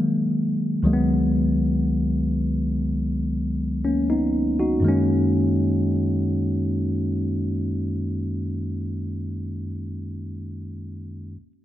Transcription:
0.00 0.82 D#3 medium
0.00 0.83 F#3 medium
0.00 0.84 G#3 medium
0.00 0.85 A#3 medium
0.83 4.79 C#2 medium
0.83 4.80 D#3 medium
0.83 4.80 F#3 medium
0.83 4.81 G#3 medium
0.87 0.92 A#3 medium
0.93 3.84 B3 medium
3.85 4.08 A#3 soft
3.85 4.08 C#4 medium
4.10 4.57 B3 medium
4.10 4.57 D#4 medium
4.60 5.07 D#4 medium
4.60 5.07 F#4 medium
4.80 9.61 F#2 medium
4.80 9.63 D#3 medium
4.84 9.65 G#3 medium
4.84 9.67 A#3 medium
4.84 9.69 C#4 medium

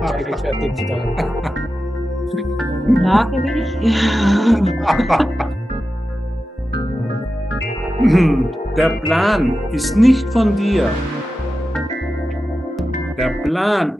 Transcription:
0.00 0.20 G1 loud
0.00 0.49 F4 medium
0.00 6.49 F4 medium
0.00 0.49 G4 medium
0.00 0.49 A4 medium
0.00 0.49 A#4 loud
0.00 6.49 C5 medium
0.00 1.41 A5 medium
0.37 0.72 G1 loud
0.52 0.71 A3 medium
0.52 0.71 F4 medium
0.52 0.71 G4 medium
0.52 0.71 A#4 loud
0.78 0.96 G2 loud
0.78 1.39 F4 medium
0.78 1.40 G4 medium
0.78 1.39 A4 medium
0.78 1.40 A#4 medium
1.04 1.42 F1 loud
1.41 1.52 C2 medium
1.56 1.64 G1 medium
1.56 1.66 D3 medium
1.56 1.66 A#3 medium
1.56 1.66 C4 medium
1.56 1.66 D#4 medium
1.67 2.27 C2 medium
2.44 2.78 C2 loud
2.44 3.73 A#5 medium
2.59 2.93 D3 medium
2.59 2.93 A#3 medium
2.59 2.93 C4 medium
2.59 2.94 D4 medium
2.85 3.03 G1 loud
2.96 3.10 D3 medium
2.96 3.10 A#3 medium
2.96 3.10 C4 medium
2.96 3.10 D#4 loud
3.11 3.39 A#1 loud
3.37 3.49 F2 medium
3.37 3.45 D3 medium
3.37 3.45 A#3 medium
3.37 3.45 C4 medium
3.37 3.45 D#4 medium
3.47 3.64 A#1 loud
3.47 4.63 C4 medium
3.47 4.63 D4 medium
3.47 4.62 E4 medium
3.47 4.63 F4 medium
3.63 3.70 D#2 medium
3.73 4.34 D2 loud
4.51 4.85 D2 loud
4.66 4.84 E3 loud
4.66 4.84 C4 medium
4.66 4.85 D4 medium
4.66 4.85 F4 loud
4.92 5.09 D1 loud
4.92 5.53 C4 medium
4.92 5.53 D4 medium
4.92 5.53 E4 medium
4.92 5.54 F4 medium
5.18 5.56 C2 loud
5.55 5.65 A#2 medium
5.69 5.77 F1 medium
5.69 5.79 C3 medium
5.69 5.80 G#3 medium
5.69 5.80 A#3 medium
5.69 5.80 C#4 medium
5.80 6.40 A#1 loud
5.97 7.87 D#5 medium
6.58 6.92 A#1 loud
6.58 7.87 G#5 medium
6.73 7.07 C3 medium
6.73 7.07 G#3 medium
6.73 7.07 A#3 medium
6.73 7.07 C4 medium
6.99 7.16 A#2 loud
7.09 7.24 C3 loud
7.09 7.24 G#3 medium
7.09 7.24 A#3 medium
7.09 7.24 C#4 loud
7.25 7.63 G#1 loud
7.50 7.59 C3 medium
7.50 7.59 G#3 medium
7.50 7.59 A#3 medium
7.50 7.59 C#4 medium
7.61 7.72 A#2 medium
7.61 8.76 F4 medium
7.61 8.77 G4 medium
7.61 8.76 A4 medium
7.61 8.77 A#4 loud
7.77 7.84 F1 medium
7.87 8.47 G1 loud
7.87 13.49 C5 medium
8.08 12.01 A#4 loud
8.28 13.49 F4 medium
8.65 8.99 G1 loud
8.80 8.98 A3 medium
8.80 8.98 F4 medium
8.80 8.98 G4 medium
8.80 8.98 A#4 loud
9.05 9.23 G2 loud
9.05 9.67 F4 medium
9.05 9.67 G4 medium
9.05 9.67 A4 medium
9.05 9.67 A#4 medium
9.32 9.70 F1 loud
9.68 9.79 C2 medium
9.83 9.91 G1 medium
9.83 9.93 D3 medium
9.83 9.93 A#3 medium
9.83 9.94 C4 medium
9.83 9.94 D#4 medium
9.94 10.54 C2 loud
9.94 noise sweep medium
10.72 11.06 C2 loud
10.87 11.21 D3 medium
10.87 11.21 A#3 medium
10.87 11.21 C4 medium
10.87 11.21 D4 loud
11.39 11.77 C2 loud
11.75 11.86 D#2 medium
11.75 11.87 D3 medium
11.75 11.87 A#3 medium
11.75 11.87 C4 medium
11.75 11.87 D#4 medium
11.90 12.90 C4 medium
11.90 12.90 D4 medium
11.90 12.90 E4 medium
11.90 12.91 F4 medium
12.01 12.61 D2 loud
12.79 13.13 D2 loud
12.79 high conga medium
12.79 low conga loud
12.94 13.12 E3 loud
12.94 13.12 C4 medium
12.94 13.12 D4 medium
12.94 13.12 F4 loud
13.19 13.37 D1 loud
13.19 13.49 C4 medium
13.19 13.49 D4 medium
13.19 13.49 E4 medium
13.19 13.49 F4 medium
13.46 13.49 C2 loud
13.46 high conga medium

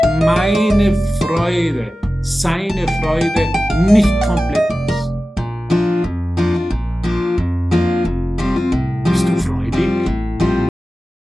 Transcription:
0.03 0.49 A#1 medium
0.03 0.21 F5 loud
0.21 0.36 D#5 loud
0.36 0.54 D5 loud
0.55 0.70 C5 loud
0.70 1.15 F1 loud
0.70 1.21 D5 medium
1.21 1.36 C5 loud
1.36 1.82 A#1 medium
1.36 2.33 A#4 medium
2.03 2.49 F1 loud
2.69 3.15 F1 medium
2.69 2.87 A5 medium
2.88 3.03 G5 loud
3.03 3.21 D#5 medium
3.21 3.36 G5 loud
3.36 3.65 G1 loud
3.36 3.54 A5 loud
3.54 3.69 G5 loud
3.70 3.98 A1 medium
3.70 3.88 F5 medium
3.88 4.03 D#5 loud
4.03 4.49 A#1 medium
4.03 4.21 D5 medium
4.21 4.37 F5 loud
4.37 4.54 G5 loud
4.55 4.70 D#5 loud
4.70 5.15 F1 medium
4.70 4.88 D5 medium
4.88 4.98 A#4 loud
5.37 5.82 A#1 medium
5.37 6.01 A#2 medium
5.70 6.02 F3 medium
5.70 6.02 A#3 medium
5.70 6.03 D4 loud
5.70 6.03 F4 loud
6.04 6.49 F2 medium
6.04 6.68 F2 medium
6.37 6.54 F3 medium
6.37 6.55 A#3 medium
6.37 6.55 D4 loud
6.37 6.53 F4 loud
6.54 6.71 D4 soft
6.54 6.70 F4 medium
6.70 7.16 A#1 medium
6.70 7.35 A#2 medium
7.03 7.36 F3 medium
7.03 7.36 A#3 medium
7.03 7.37 D4 medium
7.03 7.37 F4 medium
7.38 7.83 F2 loud
7.38 8.02 F2 medium
7.71 8.03 F3 medium
7.71 8.04 A#3 loud
7.71 8.04 D4 loud
7.71 8.04 F4 loud
8.05 8.50 F1 medium
8.05 8.69 F2 medium
8.38 8.56 F3 medium
8.38 8.56 G3 medium
8.38 8.56 C4 loud
8.38 8.55 F4 loud
8.56 8.72 C4 medium
8.56 8.71 F4 medium
8.72 9.18 C2 medium
8.72 9.36 A2 medium
9.05 9.38 F3 medium
9.05 9.38 G3 medium
9.05 9.38 C4 loud
9.05 9.38 F4 loud
9.39 9.85 F1 medium
9.39 10.03 F2 medium
9.72 10.05 F3 medium
9.72 10.05 G3 loud
9.72 10.05 C4 loud
9.72 10.05 F4 loud
10.06 10.35 A1 medium
10.06 10.69 A2 medium
10.40 10.69 A#1 medium
10.40 10.69 F3 medium
10.40 10.69 G3 medium
10.40 10.69 C4 loud
10.40 10.69 F4 medium

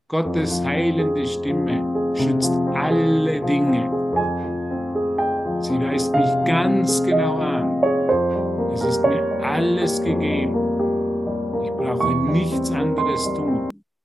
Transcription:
0.25 2.14 F2 soft
0.50 0.89 F3 soft
0.74 1.13 C4 soft
0.99 1.75 G#4 soft
1.48 1.86 F3 soft
1.71 2.09 C4 soft
1.95 2.33 G#4 soft
2.19 2.57 C3 soft
2.43 2.81 F3 soft
2.67 3.06 C4 soft
2.90 3.71 G#4 soft
3.42 3.83 F3 soft
3.67 4.08 C4 soft
3.92 4.18 G#4 soft
4.13 6.10 F2 soft
4.13 5.18 G#5 medium
4.43 4.84 F3 soft
4.71 5.10 C4 soft
4.95 5.73 G#4 soft
5.18 6.16 G5 medium
5.45 5.83 F3 soft
5.69 6.07 C4 soft
5.93 6.31 G#4 soft
6.14 6.55 C3 soft
6.14 7.12 F5 medium
6.41 6.80 F3 soft
6.64 7.03 C4 soft
6.89 7.66 G#4 soft
7.12 7.84 D#5 medium
7.37 7.75 F3 soft
7.61 7.99 C4 soft
7.83 8.09 G#4 soft
7.83 8.08 C#5 medium
8.09 10.02 F2 soft
8.09 8.81 C5 medium
8.35 8.72 G3 soft
8.58 8.96 A#3 soft
8.81 9.61 G4 soft
8.81 9.05 A#4 medium
9.04 12.03 C#5 medium
9.31 9.71 G3 soft
9.56 9.96 A#3 soft
9.82 10.21 G4 soft
10.06 12.00 F2 soft
10.31 10.69 G3 soft
10.54 10.93 A#3 soft
10.79 11.58 G4 soft
11.27 11.68 G3 soft
11.53 11.94 A#3 soft
11.79 12.04 G4 soft
12.00 13.70 E2 soft
12.00 13.00 C#6 medium
12.28 12.67 G3 soft
12.52 12.91 C4 soft
12.78 13.55 A#4 soft
12.98 13.70 C6 medium
13.26 13.64 G3 soft
13.48 13.70 C4 soft

